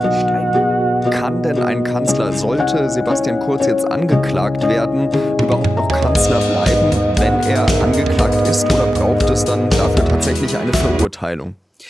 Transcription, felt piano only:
0.00 0.04 B1 soft
0.00 2.04 B1 medium
0.00 0.04 B2 medium
0.00 2.04 B2 medium
0.00 0.03 B3 medium
0.00 0.48 B3 medium
0.00 0.04 F#4 medium
0.00 0.48 F#4 soft
0.00 2.09 B4 medium
0.00 0.04 D#5 medium
0.04 0.48 D#5 medium
0.54 0.99 B3 medium
0.54 0.99 F#4 medium
0.54 0.99 G#4 medium
1.05 1.50 B3 medium
1.05 1.50 F#4 medium
1.05 1.50 D#5 medium
1.56 2.01 B3 medium
1.56 2.01 F#4 medium
1.56 2.01 D#5 medium
2.07 4.08 C#2 medium
2.07 4.08 C#3 medium
2.07 2.52 C#4 medium
2.07 2.52 E4 medium
2.07 2.52 D#5 medium
2.58 3.03 C#4 medium
2.58 3.03 E4 medium
2.58 3.03 F#5 medium
3.09 3.54 C#4 medium
3.09 3.54 E4 medium
3.09 3.54 C#5 medium
3.60 4.04 C#4 medium
3.60 4.05 E4 medium
3.60 4.05 C#5 medium
4.11 6.11 C#2 medium
4.11 6.11 C#3 medium
4.11 4.55 C#4 medium
4.11 4.55 E4 medium
4.11 4.56 D#5 medium
4.62 5.06 C#4 medium
4.62 5.07 E4 medium
4.62 5.07 D#5 medium
5.13 5.57 C#4 medium
5.13 5.57 E4 medium
5.13 5.58 G#4 medium
5.77 5.89 E5 soft
5.77 5.89 A#5 medium
5.90 6.02 D#5 soft
5.90 6.02 G#5 medium
6.03 6.27 B4 soft
6.03 6.27 E5 soft
6.15 6.88 G#2 medium
6.15 6.59 B3 medium
6.15 6.59 G#4 medium
6.15 6.60 D#5 medium
6.65 7.10 B3 medium
6.65 7.10 G#4 medium
6.65 7.11 B4 medium
7.17 7.61 B3 medium
7.17 7.61 G#4 medium
7.17 7.62 D#5 medium
7.67 8.12 B3 medium
7.67 8.12 G#4 medium
7.67 8.13 A#4 medium
8.19 8.91 G#2 medium
8.19 8.63 B3 medium
8.19 8.63 G#4 medium
8.19 8.63 B4 medium
8.69 9.13 B3 medium
8.69 9.14 G#4 medium
8.69 9.14 D#5 medium
9.20 9.65 B3 medium
9.20 9.65 G#4 medium
9.20 9.65 D#5 medium
9.71 9.97 B3 medium
9.71 9.97 G#4 medium
9.71 9.97 A#4 medium
9.96 10.69 E3 medium
9.96 10.63 G#3 medium
9.96 10.63 F#4 medium
9.96 10.63 E5 medium
10.72 11.05 G#3 medium
10.72 11.05 F#4 medium
10.72 11.05 E5 medium

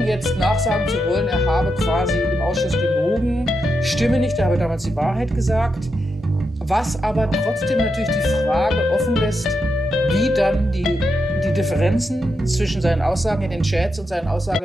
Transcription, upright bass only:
0.00 0.22 E1 medium
0.23 0.39 E1 medium
0.40 0.68 G1 medium
0.69 0.85 G1 medium
0.86 1.14 A1 medium
1.15 1.31 A1 medium
1.33 1.61 B1 medium
1.61 1.77 G1 medium
1.78 2.06 A1 loud
2.08 2.24 A1 medium
2.24 2.53 C2 medium
2.53 2.70 C2 medium
2.70 3.15 G1 medium
3.16 3.45 C2 medium
3.46 3.62 C2 medium
3.63 3.91 E1 medium
3.92 4.08 E1 medium
4.09 4.37 G1 medium
4.39 4.55 G1 medium
4.55 4.83 A1 medium
4.84 5.00 A1 medium
5.01 5.30 B1 medium
5.31 5.47 B1 medium
5.47 5.75 E1 medium
5.77 5.92 E1 medium
5.93 6.21 G1 medium
6.23 6.39 G1 medium
6.40 6.84 D2 medium
6.86 7.14 G1 medium
7.15 7.31 G1 medium
7.32 7.60 A1 medium
7.61 7.77 A1 medium
7.78 8.06 C2 medium
8.08 8.23 C2 medium
8.24 8.52 D2 medium
8.54 8.70 D2 medium
8.70 8.98 E2 medium
9.00 9.15 E2 medium
9.16 9.44 A1 loud
9.46 9.61 A1 medium
9.62 9.90 C2 medium
9.91 10.07 C2 medium
10.08 10.53 G1 medium
10.53 10.82 C2 medium
10.83 10.99 C2 medium
11.00 11.29 E1 medium
11.30 11.45 E1 medium
11.46 11.75 G1 medium
11.75 11.91 G1 medium
11.92 12.21 A1 medium
12.22 12.38 A1 medium
12.39 12.67 B1 medium
12.68 12.84 B1 medium
12.84 13.13 E1 medium
13.14 13.30 E1 medium
13.31 13.59 G1 medium
13.60 13.76 G1 medium
13.76 14.21 D2 medium
14.23 14.52 G1 medium
14.52 14.60 G1 medium

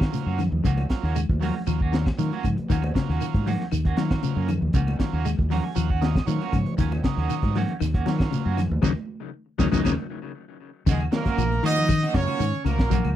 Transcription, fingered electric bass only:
0.26 0.47 F#2 medium
0.52 0.62 D#2 medium
0.65 0.85 C#2 medium
1.03 1.24 D#2 medium
1.29 1.50 D#2 medium
1.67 2.09 D#2 medium
2.18 2.29 D#3 medium
2.44 2.55 G#2 medium
2.59 muted fingered electric bass stroke soft
2.70 2.91 D#2 loud
3.09 3.19 D#2 medium
3.34 3.55 G#2 medium
3.72 3.93 D#2 medium
3.98 4.19 D#3 medium
4.36 4.57 F#2 medium
4.62 4.72 D#2 medium
4.74 4.95 C#2 medium
4.99 muted fingered electric bass stroke soft
5.13 5.34 D#2 medium
5.38 5.59 D#2 medium
5.77 6.18 D#2 medium
6.27 6.38 D#3 medium
6.53 6.64 G#2 medium
6.67 muted fingered electric bass stroke soft
6.78 6.99 D#2 loud
7.17 7.28 D#2 medium
7.43 7.64 G#2 medium
7.81 8.02 D#2 medium
8.07 8.28 D#3 medium
8.46 8.67 F#2 medium
8.71 8.81 D#2 medium
8.83 8.93 D#2 medium
9.59 9.70 D#2 medium
9.73 9.82 D#2 medium
9.85 9.95 D#2 loud
10.86 11.08 D#2 medium
11.38 11.59 A#1 loud
11.64 12.05 D#3 medium
12.14 12.25 F#2 medium
12.40 12.51 G#2 medium
12.65 12.79 C#2 medium
12.79 13.00 A#1 medium
13.05 13.16 C#2 medium

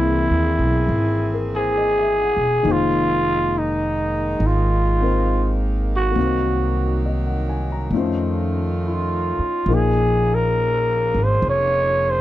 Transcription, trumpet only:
0.00 1.48 E4 medium
1.55 2.73 G#4 medium
2.72 3.60 F4 medium
3.58 4.48 D#4 medium
4.46 5.55 F4 medium
5.96 7.04 F#4 medium
8.86 9.75 F4 medium
9.74 10.36 G#4 medium
10.34 11.25 A#4 medium
11.23 11.47 C5 medium
11.50 12.11 C#5 medium
12.10 12.20 C5 medium

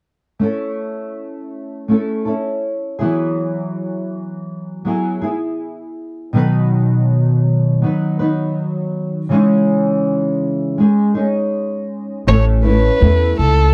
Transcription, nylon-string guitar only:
0.39 1.87 A3 medium
0.39 1.88 C#4 medium
0.39 1.89 E4 medium
0.39 1.90 A4 medium
1.88 2.26 A3 soft
1.88 2.26 C#4 soft
1.88 2.26 E4 soft
1.88 2.24 A4 medium
2.25 3.01 C#4 soft
2.25 3.00 E4 soft
2.25 2.98 A4 soft
2.99 4.87 E3 soft
2.99 4.84 F#3 soft
2.99 4.86 B3 medium
2.99 4.85 E4 medium
2.99 4.85 G#4 medium
4.85 5.22 F#3 soft
4.85 5.23 B3 soft
4.85 5.22 E4 soft
4.85 5.20 G#4 medium
5.21 6.34 B3 soft
5.21 6.34 E4 soft
5.21 6.34 G#4 soft
6.33 7.82 B2 medium
6.33 9.30 D#3 medium
6.33 7.81 F#3 medium
6.33 7.81 B3 medium
6.33 7.83 D#4 medium
6.33 7.83 B4 medium
7.82 8.19 F#3 medium
7.82 8.20 B3 soft
7.82 8.19 D#4 medium
7.82 8.18 B4 medium
8.19 9.31 F#3 soft
8.19 9.31 B3 soft
8.19 9.32 D#4 soft
8.19 9.31 B4 soft
9.29 10.78 C#3 medium
9.29 10.83 E3 medium
9.29 10.77 G#3 medium
9.29 10.79 C#4 medium
9.29 10.78 D#4 medium
9.29 10.79 G#4 medium
10.78 11.16 G#3 medium
10.78 11.15 C#4 soft
10.78 11.14 D#4 medium
10.78 11.13 G#4 medium
11.14 12.27 G#3 soft
11.14 12.27 C#4 soft
11.14 12.27 D#4 soft
11.14 12.26 G#4 soft
12.27 12.64 A2 medium
12.27 12.64 E3 medium
12.27 12.64 A3 medium
12.27 12.64 C#4 medium
12.27 12.63 E4 medium
12.27 12.62 A4 medium
12.63 12.99 A3 soft
12.63 13.00 C#4 soft
12.63 13.01 E4 soft
12.63 13.01 A4 soft
13.00 13.74 A3 soft
13.00 13.74 C#4 soft
13.00 13.74 E4 soft
13.00 13.74 A4 soft

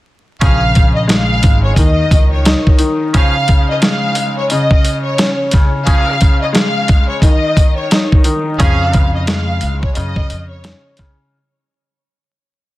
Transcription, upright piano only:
0.42 0.75 C#3 medium
0.77 1.78 C#3 medium
1.07 1.77 G#3 medium
1.78 2.78 D#3 medium
2.47 3.15 D#4 medium
2.79 3.14 D#3 medium
3.15 3.47 C#3 loud
3.49 4.50 C#3 medium
3.82 4.50 G#3 medium
4.51 5.52 C#3 medium
5.20 5.87 C#4 medium
5.54 5.86 C#3 medium
5.88 6.21 C#3 medium
6.22 7.24 C#3 medium
6.53 7.22 G#3 medium
7.23 8.23 D#3 medium
7.92 8.60 D#4 medium
8.25 8.59 D#3 medium
8.60 8.93 C#3 medium
8.94 9.95 C#3 medium
9.27 9.96 G#3 medium
9.97 10.98 C#3 medium
10.65 11.33 C#4 medium
10.99 11.33 C#3 medium

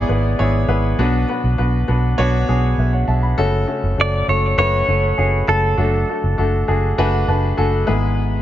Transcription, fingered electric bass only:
0.09 0.33 G#1 medium
0.39 0.64 G#1 medium
0.68 0.93 G#1 medium
0.98 1.23 B1 medium
1.44 1.56 B1 medium
1.59 1.83 B1 medium
1.89 2.13 B1 medium
2.19 2.43 B1 medium
2.49 2.73 B1 medium
2.78 3.03 B1 medium
3.08 3.33 B1 medium
3.38 3.63 F#1 medium
3.83 3.96 F#1 medium
3.98 4.23 F#1 medium
4.28 4.53 F#1 medium
4.58 4.83 F#1 medium
4.88 5.13 F#1 medium
5.18 5.43 F#1 medium
5.48 5.73 F#1 medium
5.78 6.03 F#1 medium
6.23 6.36 F#1 medium
6.39 6.63 F#1 medium
6.68 6.93 F#1 medium
6.98 7.23 F#1 medium
7.28 7.53 F#1 medium
7.58 7.83 F#1 medium
7.88 8.38 G#1 medium

